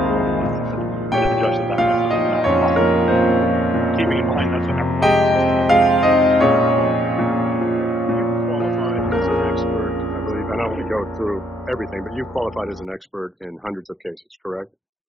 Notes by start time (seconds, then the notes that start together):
Already playing: C2 C3 D#3 G#3 A#3 C4 D#4 F4 G#4 A#4 C5 D#5 F5
0.09 G#3
0.42 A#2
0.78 F3
1.12 A#2 G4 C#5 G5
1.46 F3
1.78 A#2 F4 F5
2.11 F3 D#4 D#5
2.44 F2 C#4 F4 C#5
2.76 F3 A#3 A#4
3.08 A#2 C4 F4 C5
3.42 F3
3.74 A#2
4.07 F3
4.37 F2
4.69 C3
5.02 G#3 G4 D#5 G5
5.35 C4
5.69 G#3 F4 F5
6.03 C4 D#4 D#5
6.40 A#2 C#4 F4 G#4 C#5
6.78 F3
7.18 A#2
7.61 F3
8.09 A#2
8.60 F3
8.98 A#1
9.04 F2
9.10 F3 A#4
9.16 A#3
9.22 C#4
9.28 G#4